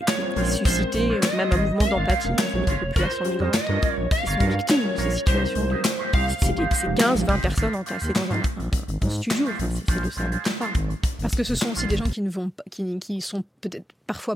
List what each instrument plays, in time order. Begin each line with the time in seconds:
0.07 tine electric piano F4 A#4, lead electric guitar C#5, muted clean electric guitar stroke, snare, clap, closed hi-hat
0.22 tine electric piano G3 C4 F4 C5, muted clean electric guitar stroke
0.36 fm bass A#1, tine electric piano G#3 C4 C#4 A#4, clean electric guitar G#3 C#4 F4 C5, closed hi-hat
0.51 muted clean electric guitar stroke
0.65 fm bass A#1, clean electric guitar G#3 C#4 F4 C5, lead electric guitar C5, kick, closed hi-hat
0.80 tine electric piano G#3 C4 C#4 A#4, muted clean electric guitar stroke
0.94 fm bass A#1, muted clean electric guitar stroke, closed hi-hat
1.09 clean electric guitar G#3 C#4 F4 C#5
1.22 lead electric guitar D#5, muted clean electric guitar stroke, snare, clap, closed hi-hat
1.38 clean electric guitar G#3 C#4 F4 C5
1.51 fm bass G#1, clean electric guitar G#3 C#4 F4 C5, kick, closed hi-hat
1.68 muted clean electric guitar stroke
1.80 tine electric piano G#3 C4 C#4 A#4, lead electric guitar F5, muted clean electric guitar stroke, kick, closed hi-hat
1.96 fm bass G#1, clean electric guitar G#3 C#4 F4 C5
2.09 clean electric guitar G#3 C#4 F4 C5, kick, closed hi-hat
2.24 fm bass F1, tine electric piano G#3 C4 C#4 A#4, muted clean electric guitar stroke
2.38 lead electric guitar C#5, muted clean electric guitar stroke, snare, clap, closed hi-hat
2.53 fm bass A#1, muted clean electric guitar stroke
2.67 fm bass G1, clean electric guitar G#3 C#4 F4 C5, kick, closed hi-hat
2.83 fm bass F1, muted clean electric guitar stroke
2.96 fm bass G1, clean electric guitar C#4 F4 A#4 C#5, lead electric guitar C5, kick, closed hi-hat
3.11 tine electric piano F4 A#4, muted clean electric guitar stroke
3.24 tine electric piano G3 C#4 F4 G4, muted clean electric guitar stroke, closed hi-hat
3.40 fm bass F2, clean electric guitar C#4 F4 A#4 D#5
3.53 fm bass G2, lead electric guitar D#5, muted clean electric guitar stroke, snare, clap, closed hi-hat
3.68 fm bass G2, tine electric piano G3 C#4 F4 A#4, clean electric guitar C#4 F4 A#4 C#5
3.82 clean electric guitar C#4 F4 A#4 C#5, kick, closed hi-hat
3.96 fm bass A#1, lead electric guitar C#5, muted clean electric guitar stroke
4.11 lead electric guitar F5, muted clean electric guitar stroke, kick, closed hi-hat
4.26 fm bass G1, clean electric guitar C#4 F4 A#4 C#5
4.40 fm bass G2, tine electric piano G3 C#4 F4 A#4, clean electric guitar C#4 F4 A#4 C#5, kick, closed hi-hat
4.55 muted clean electric guitar stroke
4.68 tine electric piano F4 A#4, lead electric guitar C#5, muted clean electric guitar stroke, snare, clap, closed hi-hat
4.84 tine electric piano G3 C#4 F4 A#4, muted clean electric guitar stroke
4.97 fm bass A#1, clean electric guitar C#4 F4 A#4 C#5, closed hi-hat
5.13 muted clean electric guitar stroke
5.26 fm bass C2, clean electric guitar A#3 D#4 G4 C5, lead electric guitar C5, kick, closed hi-hat
5.42 tine electric piano G3 C4 D#4 A#4, muted clean electric guitar stroke
5.55 fm bass C2, muted clean electric guitar stroke, closed hi-hat
5.71 clean electric guitar A#3 D#4 G4 D#5
5.84 snare, clap, closed hi-hat
5.99 clean electric guitar A#3 D#4 G4 C5
6.13 fm bass C2, clean electric guitar A#3 D#4 G4 C5, lead electric guitar F5, kick, open hi-hat
6.42 fm bass F1, tine electric piano F3 G#3 D#4 G4, muted clean electric guitar stroke, kick, closed hi-hat
6.57 fm bass G#1, clean electric guitar G#3 D#4 G4 C5
6.71 clean electric guitar G#3 D#4 G4 C5, kick, closed hi-hat
6.86 fm bass F1, tine electric piano F3 G#3 D#4 G4, muted clean electric guitar stroke
7.00 muted clean electric guitar stroke, snare, clap, closed hi-hat
7.15 fm bass A#1, muted clean electric guitar stroke
7.28 fm bass F1, clean electric guitar G#3 D#4 G4 C5, kick, open hi-hat
7.44 fm bass G1, muted clean electric guitar stroke, kick
7.57 fm bass G#1, clean electric guitar A#3 F4 G4 C5, kick, closed hi-hat
7.73 closed hi-hat
7.86 clean electric guitar A#3 F4 G4 C5, closed hi-hat
8.01 fm bass D#2, clean electric guitar A#3 F4 G4 C5, closed hi-hat
8.15 fm bass G#2, muted clean electric guitar stroke, snare, clap
8.30 fm bass G#2, clean electric guitar A#3 F4 G4 C5, closed hi-hat
8.44 muted clean electric guitar stroke, kick, closed hi-hat
8.59 fm bass A#1, muted clean electric guitar stroke, closed hi-hat
8.73 muted clean electric guitar stroke, kick, closed hi-hat
8.88 fm bass G#1, muted clean electric guitar stroke, closed hi-hat
9.01 fm bass G#2, kick, closed hi-hat
9.17 muted clean electric guitar stroke, closed hi-hat
9.30 muted clean electric guitar stroke, snare, clap
9.46 clean electric guitar A#3 F4 G4 C5, closed hi-hat
9.59 fm bass A#1, muted clean electric guitar stroke, closed hi-hat
9.74 muted clean electric guitar stroke, closed hi-hat
9.88 fm bass A#1, clean electric guitar G#3 C#4 F4 C5, kick, closed hi-hat
10.04 closed hi-hat
10.17 fm bass A#1, clean electric guitar G#3 C#4 F4 C5, closed hi-hat
10.32 clean electric guitar G#3 C#4 F4 C5, closed hi-hat
10.45 muted clean electric guitar stroke, snare, clap
10.61 clean electric guitar G#3 C#4 F4 C5, closed hi-hat
10.74 fm bass G#1, muted clean electric guitar stroke, kick, closed hi-hat
10.90 muted clean electric guitar stroke, closed hi-hat
11.03 muted clean electric guitar stroke, kick, closed hi-hat
11.18 fm bass G#1, muted clean electric guitar stroke, closed hi-hat
11.32 kick, closed hi-hat
11.47 fm bass F1, muted clean electric guitar stroke, closed hi-hat
11.62 snare, clap
11.76 fm bass A#1, clean electric guitar G#3 C#4 F4 C5, closed hi-hat
11.90 fm bass G1, muted clean electric guitar stroke, kick, closed hi-hat
12.05 fm bass F1, muted clean electric guitar stroke, kick, closed hi-hat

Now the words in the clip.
susciter euh, même un mouvement d'empathie vis-à-vis des populations migrantes qui sont victimes de ces situations de c'est 15-20 personnes entassées dans un, studio. Enfin c'est de ça dont on parle quoi. parce que ce sont aussi des gens qui ne vont qui, qui sont peut-être parfois